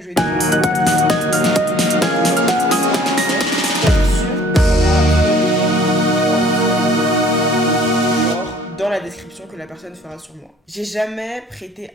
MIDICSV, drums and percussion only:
0, 0, Header, 1, 2, 480
1, 0, Start_track
1, 0, Key_signature, -6, "minor"
1, 0, Tempo, 461538
1, 182, Time_signature, 4, 2, 24, 8
1, 11964, End_track
2, 0, Start_track
2, 0, Title_t, "Drums"
2, 180, Note_on_c, 9, 38, 47
2, 180, Note_on_c, 9, 42, 78
2, 181, Note_on_c, 9, 36, 116
2, 284, Note_off_c, 9, 38, 0
2, 284, Note_off_c, 9, 42, 0
2, 285, Note_off_c, 9, 36, 0
2, 421, Note_on_c, 9, 46, 102
2, 525, Note_off_c, 9, 46, 0
2, 541, Note_on_c, 9, 42, 52
2, 645, Note_off_c, 9, 42, 0
2, 661, Note_on_c, 9, 36, 113
2, 661, Note_on_c, 9, 42, 82
2, 765, Note_off_c, 9, 36, 0
2, 765, Note_off_c, 9, 42, 0
2, 781, Note_on_c, 9, 42, 39
2, 885, Note_off_c, 9, 42, 0
2, 900, Note_on_c, 9, 38, 57
2, 900, Note_on_c, 9, 46, 107
2, 1004, Note_off_c, 9, 38, 0
2, 1004, Note_off_c, 9, 46, 0
2, 1021, Note_on_c, 9, 42, 54
2, 1125, Note_off_c, 9, 42, 0
2, 1141, Note_on_c, 9, 36, 118
2, 1141, Note_on_c, 9, 38, 60
2, 1141, Note_on_c, 9, 42, 83
2, 1245, Note_off_c, 9, 36, 0
2, 1245, Note_off_c, 9, 38, 0
2, 1245, Note_off_c, 9, 42, 0
2, 1260, Note_on_c, 9, 42, 37
2, 1364, Note_off_c, 9, 42, 0
2, 1379, Note_on_c, 9, 46, 107
2, 1483, Note_off_c, 9, 46, 0
2, 1499, Note_on_c, 9, 38, 56
2, 1499, Note_on_c, 9, 42, 54
2, 1603, Note_off_c, 9, 38, 0
2, 1603, Note_off_c, 9, 42, 0
2, 1619, Note_on_c, 9, 42, 81
2, 1621, Note_on_c, 9, 36, 117
2, 1723, Note_off_c, 9, 42, 0
2, 1725, Note_off_c, 9, 36, 0
2, 1740, Note_on_c, 9, 42, 38
2, 1844, Note_off_c, 9, 42, 0
2, 1860, Note_on_c, 9, 38, 69
2, 1860, Note_on_c, 9, 46, 105
2, 1964, Note_off_c, 9, 38, 0
2, 1964, Note_off_c, 9, 46, 0
2, 1980, Note_on_c, 9, 42, 55
2, 2084, Note_off_c, 9, 42, 0
2, 2100, Note_on_c, 9, 38, 74
2, 2100, Note_on_c, 9, 42, 82
2, 2102, Note_on_c, 9, 36, 125
2, 2204, Note_off_c, 9, 38, 0
2, 2204, Note_off_c, 9, 42, 0
2, 2206, Note_off_c, 9, 36, 0
2, 2340, Note_on_c, 9, 38, 79
2, 2340, Note_on_c, 9, 46, 111
2, 2444, Note_off_c, 9, 38, 0
2, 2444, Note_off_c, 9, 46, 0
2, 2460, Note_on_c, 9, 42, 52
2, 2564, Note_off_c, 9, 42, 0
2, 2580, Note_on_c, 9, 38, 84
2, 2580, Note_on_c, 9, 42, 82
2, 2582, Note_on_c, 9, 36, 121
2, 2684, Note_off_c, 9, 38, 0
2, 2684, Note_off_c, 9, 42, 0
2, 2686, Note_off_c, 9, 36, 0
2, 2701, Note_on_c, 9, 42, 38
2, 2805, Note_off_c, 9, 42, 0
2, 2821, Note_on_c, 9, 38, 89
2, 2821, Note_on_c, 9, 46, 113
2, 2925, Note_off_c, 9, 38, 0
2, 2925, Note_off_c, 9, 46, 0
2, 2941, Note_on_c, 9, 42, 53
2, 3045, Note_off_c, 9, 42, 0
2, 3061, Note_on_c, 9, 38, 94
2, 3061, Note_on_c, 9, 42, 85
2, 3062, Note_on_c, 9, 36, 124
2, 3165, Note_off_c, 9, 38, 0
2, 3165, Note_off_c, 9, 42, 0
2, 3166, Note_off_c, 9, 36, 0
2, 3182, Note_on_c, 9, 38, 84
2, 3182, Note_on_c, 9, 42, 38
2, 3286, Note_off_c, 9, 38, 0
2, 3286, Note_off_c, 9, 42, 0
2, 3302, Note_on_c, 9, 38, 100
2, 3302, Note_on_c, 9, 46, 114
2, 3406, Note_off_c, 9, 38, 0
2, 3406, Note_off_c, 9, 46, 0
2, 3423, Note_on_c, 9, 38, 88
2, 3423, Note_on_c, 9, 42, 54
2, 3527, Note_off_c, 9, 38, 0
2, 3527, Note_off_c, 9, 42, 0
2, 3542, Note_on_c, 9, 38, 103
2, 3542, Note_on_c, 9, 42, 82
2, 3543, Note_on_c, 9, 36, 124
2, 3603, Note_off_c, 9, 38, 0
2, 3603, Note_on_c, 9, 38, 91
2, 3646, Note_off_c, 9, 42, 0
2, 3647, Note_off_c, 9, 36, 0
2, 3662, Note_off_c, 9, 38, 0
2, 3662, Note_on_c, 9, 38, 91
2, 3662, Note_on_c, 9, 42, 39
2, 3722, Note_off_c, 9, 38, 0
2, 3722, Note_on_c, 9, 38, 92
2, 3766, Note_off_c, 9, 42, 0
2, 3783, Note_off_c, 9, 38, 0
2, 3783, Note_on_c, 9, 38, 109
2, 3783, Note_on_c, 9, 46, 114
2, 3843, Note_off_c, 9, 38, 0
2, 3843, Note_on_c, 9, 38, 96
2, 3887, Note_off_c, 9, 46, 0
2, 3902, Note_off_c, 9, 38, 0
2, 3902, Note_on_c, 9, 38, 96
2, 3902, Note_on_c, 9, 42, 54
2, 3963, Note_off_c, 9, 38, 0
2, 3963, Note_on_c, 9, 38, 96
2, 4007, Note_off_c, 9, 42, 0
2, 4023, Note_off_c, 9, 38, 0
2, 4023, Note_on_c, 9, 36, 115
2, 4023, Note_on_c, 9, 38, 89
2, 4127, Note_off_c, 9, 36, 0
2, 4127, Note_off_c, 9, 38, 0
2, 4742, Note_on_c, 9, 36, 114
2, 4743, Note_on_c, 9, 49, 89
2, 4846, Note_off_c, 9, 36, 0
2, 4847, Note_off_c, 9, 49, 0
2, 11964, End_track
0, 0, End_of_file